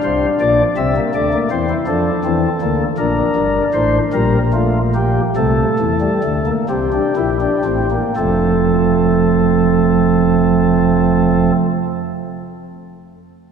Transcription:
0.00 0.26 C2 medium
0.00 0.26 C3 medium
0.00 0.61 D4 medium
0.00 0.26 C5 medium
0.41 0.63 A#1 medium
0.41 0.63 A#2 medium
0.41 0.63 D5 medium
0.77 1.00 C2 medium
0.77 1.00 C3 medium
0.77 0.92 C4 medium
0.77 1.00 E5 medium
0.96 1.11 A#3 medium
1.15 1.37 D2 medium
1.15 1.37 D3 medium
1.15 1.30 A3 medium
1.15 1.37 D5 medium
1.33 1.48 A#3 medium
1.51 1.74 E2 medium
1.51 1.74 E3 medium
1.51 1.66 C4 medium
1.51 1.74 C5 medium
1.70 1.85 E4 medium
1.87 2.10 F2 medium
1.87 2.10 F3 medium
1.87 2.10 D4 medium
1.87 2.83 A4 medium
2.25 2.47 E2 medium
2.25 2.47 E3 medium
2.25 2.47 C4 medium
2.61 2.84 D2 medium
2.61 2.85 D3 medium
2.61 2.84 A#3 medium
2.98 3.21 A#1 medium
2.98 3.21 A#2 medium
2.98 3.98 D4 medium
2.98 3.64 A#4 medium
3.36 3.60 G1 medium
3.36 3.60 G2 medium
3.74 3.99 A1 medium
3.74 3.99 A2 medium
3.74 3.99 C5 loud
4.13 5.19 A#1 medium
4.13 5.19 A#2 medium
4.13 4.38 G3 medium
4.13 4.38 A#4 loud
4.53 4.79 A3 medium
4.53 4.79 F4 loud
4.95 5.21 A#3 medium
4.95 5.21 G4 loud
5.36 5.63 C2 loud
5.36 5.63 C3 medium
5.36 5.92 A3 medium
5.36 6.51 A4 loud
5.79 6.07 E2 loud
5.79 6.07 E3 medium
6.01 6.21 G3 medium
6.24 6.52 D2 medium
6.24 6.52 D3 loud
6.24 6.43 A3 medium
6.46 6.66 A#3 medium
6.69 6.99 C2 medium
6.69 6.98 C3 medium
6.69 6.89 C4 medium
6.69 7.96 G4 medium
6.93 7.13 D4 medium
7.16 7.47 A#1 medium
7.16 7.47 A#2 medium
7.16 7.37 E4 medium
7.41 7.62 D4 medium
7.65 7.97 A1 medium
7.65 7.96 A2 medium
7.65 7.87 C4 medium
7.91 8.13 A#3 medium
8.16 11.51 F1 medium
8.16 11.52 F2 medium
8.16 11.54 F3 medium
8.16 11.54 A3 medium
8.16 11.52 C4 medium
8.16 11.51 A4 medium

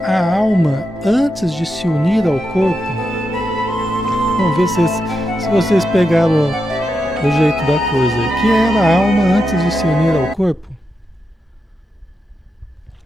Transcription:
0.00 1.84 A1 medium
0.00 2.34 A3 medium
0.00 2.34 D4 medium
0.00 0.95 E4 medium
0.00 0.65 F#4 medium
0.00 0.23 A4 medium
0.00 1.23 E5 medium
0.05 0.41 C4 medium
0.23 1.33 A4 medium
0.41 0.77 C4 medium
0.59 1.69 G4 medium
0.78 1.14 C4 medium
0.96 4.44 E4 medium
1.14 1.51 C4 medium
1.33 2.06 A4 medium
1.51 1.87 C4 medium
1.51 1.72 F#5 medium
1.70 4.84 G4 medium
1.70 2.27 E5 medium
1.87 6.88 A1 medium
1.87 2.24 C4 medium
1.87 5.47 A4 medium
2.06 2.43 A4 medium
2.25 2.60 C4 medium
2.25 2.63 G5 medium
2.44 2.79 A4 medium
2.60 3.04 C4 medium
2.60 2.97 A5 medium
2.79 3.15 A4 medium
2.97 3.39 B3 medium
2.97 3.30 A5 loud
3.16 3.50 A4 medium
3.32 3.74 C4 medium
3.32 3.69 B5 loud
3.51 4.21 A4 medium
3.68 4.04 B3 medium
3.68 4.03 C6 loud
3.86 4.45 B4 medium
4.04 4.45 B3 medium
4.04 4.41 C6 loud
4.22 4.57 A4 medium
4.39 5.10 C4 medium
4.39 4.76 B5 loud
4.57 4.92 A4 medium
4.75 5.46 A3 medium
4.75 5.08 A5 medium
4.93 5.27 A4 medium
5.09 5.81 C4 medium
5.09 5.15 G5 medium
5.27 5.64 A4 medium
5.27 5.45 F#5 medium
5.43 7.11 A3 medium
5.43 5.81 B4 loud
5.43 6.16 E5 medium
5.64 5.98 A4 medium
5.80 6.17 C4 medium
5.80 6.18 C5 medium
5.98 6.34 A4 medium
6.16 6.51 C4 medium
6.16 6.80 D5 loud
6.35 7.11 A4 medium
6.52 6.93 C4 medium
6.52 6.58 F#5 medium
6.70 7.11 G4 medium
6.70 7.03 E5 medium
6.81 6.90 C5 medium
6.86 10.35 C#2 loud
6.86 7.22 B3 medium
6.86 7.18 C#5 loud
7.05 7.40 G#4 medium
7.16 7.25 F#5 medium
7.23 7.58 B3 medium
7.23 7.60 E5 loud
7.23 7.61 G#5 medium
7.40 7.75 G#4 medium
7.58 7.93 B3 medium
7.58 9.73 D#5 loud
7.58 7.93 A#5 loud
7.75 8.11 G#4 medium
7.94 8.28 B3 medium
7.94 8.32 A#5 loud
8.11 8.46 G#4 medium
8.29 8.64 B3 medium
8.29 8.67 B5 loud
8.47 9.17 G#4 medium
8.64 8.99 B3 medium
8.64 8.85 A#5 loud
8.82 10.35 B4 medium
8.82 9.03 G#5 loud
8.99 9.35 B3 medium
8.99 9.39 F#5 medium
9.17 9.53 G#4 medium
9.35 10.07 B3 loud
9.35 10.35 E5 loud
9.54 9.89 G#4 medium
9.72 10.35 G#3 medium
9.72 10.35 C#5 loud
9.89 10.24 G#4 medium
10.07 10.35 B3 medium
10.25 10.35 G#4 medium

